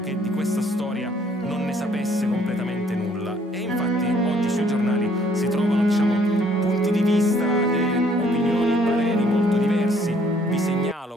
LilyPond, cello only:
\new Staff \with { instrumentName = "Cello" } { \clef bass \time 4/4 \key fis \mixolydian \tempo 4 = 66 gis4 b8 ais8 gis8 fis4 r8 | b8 ais8 gis8 fis8 gis4 fis8 gis8 | b4 ais4 gis4 e8 fis8 | }